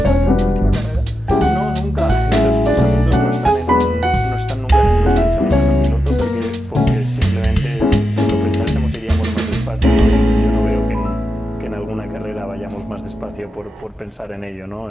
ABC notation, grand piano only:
X:1
M:4/4
L:1/8
Q:"Swing" 1/4=176
K:A
V:1 name="Grand piano"
[Cc] [B,B]2 z4 [=G=g] | [Ff]2 z [Ee] [Ff] e2 [Dd]- | [Dd]2 [Ff]2 [Gg] [Bb]2 [Ff]- | [Ff]2 z [Gg]2 [Ff] [Ee]2 |
[Cc]2 z [B,B] [^A,^A]2 z2 | z8 | z8 | z2 [EGBegbe']6- |
[EGBegbe']8 |]
V:2 name="Grand piano"
z [=G,B,DF]3 z3 [F,^G,CE] | z4 z [F,G,CE]3 | [F,A,CD] z [F,A,CD] z2 [F,G,B,D] z2 | z4 z [E,G,B,C] z [E,=G,B,E]- |
[E,=G,B,E]2 z4 z [D,F,A,C] | z4 z [E,G,B,C] z [E,G,_B,C]- | [E,G,_B,C]2 z4 z [A,,E,G,=B,C] | [A,,G,B,C]8- |
[A,,G,B,C]8 |]